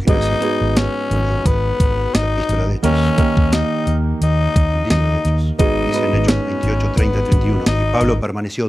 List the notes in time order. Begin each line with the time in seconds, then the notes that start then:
0.07 G#1 G#2 B3 D#4 F#4 G#4, kick, closed hi-hat
0.41 B3 D#4 F#4 G#4, closed hi-hat
0.61 G#1
0.77 C#4, snare, closed hi-hat
1.11 G#1, closed hi-hat
1.45 G#1 B3, kick, closed hi-hat
1.80 G#1, kick, closed hi-hat
2.14 G#1 D#4, snare, closed hi-hat
2.49 G#1, closed hi-hat
2.83 D#2 D#3 A#3 C#4 D#4 G4 A#4, closed hi-hat
3.17 A#3 D#4 G4 A#4, kick, closed hi-hat
3.37 D#2, kick
3.52 D#4, snare, closed hi-hat
3.87 D#2, closed hi-hat
4.21 D#2 D#4, closed hi-hat
4.56 D#2, kick, closed hi-hat
4.90 D#2 D#4, snare, closed hi-hat
5.25 D#2, closed hi-hat
5.59 G#1 G#2 B3 D#4 F#4 G#4, kick, closed hi-hat
5.93 B3 D#4 F#4 B4, closed hi-hat
6.13 G#1
6.28 C#4, snare, closed hi-hat
6.63 G#1, closed hi-hat
6.97 G#1 B3, kick, closed hi-hat
7.32 G#1, kick, closed hi-hat
7.66 G#1 D#4, snare, closed hi-hat
8.01 G#1, closed hi-hat